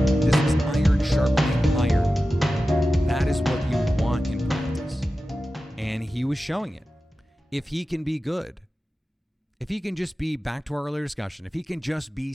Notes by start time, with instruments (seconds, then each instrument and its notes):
Already playing: fingered electric bass C2, tine electric piano C4 D#4 A#4 D5
0.07 muted clean electric guitar stroke, closed hi-hat
0.21 fingered electric bass A#1, clean electric guitar D#4 A#4 D5, closed hi-hat
0.33 muted clean electric guitar stroke, snare, clap, closed hi-hat
0.47 fingered electric bass D#2, muted clean electric guitar stroke, closed hi-hat
0.58 clean electric guitar D#4 A#4 D5, closed hi-hat
0.74 fingered electric bass C2, muted clean electric guitar stroke, closed hi-hat
0.85 muted clean electric guitar stroke, kick, closed hi-hat
1.00 clean electric guitar D#4 A#4 D5, closed hi-hat
1.11 fingered electric bass C2, tine electric piano C4 D#4 A#4 D5, clean electric guitar D#4 A#4 D5, closed hi-hat
1.26 muted clean electric guitar stroke, closed hi-hat
1.38 snare, clap, closed hi-hat
1.52 fingered electric bass A#1, muted clean electric guitar stroke, closed hi-hat
1.63 fingered electric bass G1, tine electric piano C4 D#4 A#4 D5, clean electric guitar D#4 A#4 D5, kick, open hi-hat
1.78 fingered electric bass F1, muted clean electric guitar stroke, closed hi-hat
1.89 fingered electric bass G1, clean electric guitar A#3 F4 A4, tine electric piano A#3 G4 A4 F5, kick, closed hi-hat
2.04 muted clean electric guitar stroke, closed hi-hat
2.15 muted clean electric guitar stroke, closed hi-hat
2.30 fingered electric bass F1, clean electric guitar A#3 F4 A4, closed hi-hat
2.42 muted clean electric guitar stroke, snare, clap, closed hi-hat
2.56 fingered electric bass A#1, muted clean electric guitar stroke, closed hi-hat
2.67 fingered electric bass D#2, tine electric piano C#4 F4 F#4 D#5, clean electric guitar F#4 C#5 F5, closed hi-hat
2.82 muted clean electric guitar stroke, closed hi-hat
2.94 kick, closed hi-hat
3.08 clean electric guitar F#4 C#5 F5, closed hi-hat
3.20 fingered electric bass D#2, tine electric piano C#4 F4 F#4 D#5, clean electric guitar F#4 F5, kick, closed hi-hat
3.35 muted clean electric guitar stroke, closed hi-hat
3.46 muted clean electric guitar stroke, snare, clap, closed hi-hat
3.60 fingered electric bass C#2, muted clean electric guitar stroke, closed hi-hat
3.72 fingered electric bass G#1, tine electric piano C#4 F4 F#4 D#5, clean electric guitar F#4 C#5 F5, open hi-hat
3.87 fingered electric bass A#1, muted clean electric guitar stroke, kick, closed hi-hat
3.98 fingered electric bass C2, tine electric piano C4 D#4 A#4 D5, clean electric guitar D#4 A#4 D5, kick, closed hi-hat
4.13 muted clean electric guitar stroke, closed hi-hat
4.25 muted clean electric guitar stroke, closed hi-hat
4.39 fingered electric bass A#1, clean electric guitar D#4 A#4 D5, closed hi-hat
4.51 muted clean electric guitar stroke, snare, clap, closed hi-hat
4.65 fingered electric bass D#2, muted clean electric guitar stroke, closed hi-hat
4.77 clean electric guitar D#4 A#4 D5, closed hi-hat
4.91 fingered electric bass C2, muted clean electric guitar stroke, closed hi-hat
5.03 muted clean electric guitar stroke, kick, closed hi-hat
5.18 clean electric guitar D#4 A#4 D5, closed hi-hat
5.29 fingered electric bass C2, tine electric piano C4 D4 A#4 F5, clean electric guitar D#4 A#4 D5, closed hi-hat
5.35 tine electric piano D#4
5.43 muted clean electric guitar stroke, closed hi-hat
5.55 snare, clap, closed hi-hat
5.70 fingered electric bass A#1, muted clean electric guitar stroke, closed hi-hat
5.81 fingered electric bass G1, tine electric piano C4 D#4 A#4 F5, clean electric guitar D#4 A#4 D5, kick, open hi-hat
5.96 fingered electric bass F1, muted clean electric guitar stroke, closed hi-hat
6.07 fingered electric bass G1, clean electric guitar A#3 F4 A4, tine electric piano A#3 G4 A4 F5, kick, closed hi-hat
6.22 muted clean electric guitar stroke, closed hi-hat
6.33 muted clean electric guitar stroke, closed hi-hat
6.48 fingered electric bass F1, clean electric guitar A#3 F4 A4, closed hi-hat
6.59 muted clean electric guitar stroke, snare, clap, closed hi-hat
6.74 fingered electric bass A#1, muted clean electric guitar stroke, closed hi-hat
6.86 fingered electric bass D#2, tine electric piano D#4 F#4 C#5 F5, clean electric guitar F#4 C#5 F5, closed hi-hat
7.01 closed hi-hat
7.12 kick, snare, closed hi-hat
7.27 clean electric guitar F#4 C#5 F5
7.38 fingered electric bass D#2, tine electric piano D#4 F#4 C#5 G#5, clean electric guitar F#4 F5, snare, closed hi-hat
7.53 muted clean electric guitar stroke, closed hi-hat
7.64 muted clean electric guitar stroke, snare, closed hi-hat
7.79 fingered electric bass C#2, muted clean electric guitar stroke, snare, closed hi-hat
7.90 fingered electric bass C2, tine electric piano D#4 F#4 C#5 F5, clean electric guitar F#4 C#5 F5, snare, open hi-hat
8.04 fingered electric bass C#2, muted clean electric guitar stroke, snare, closed hi-hat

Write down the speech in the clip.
This was iron sharpening iron. That is what you want in practice. And he was showing it. If he can be good, if he can just be back to our earlier discussion, if he can just be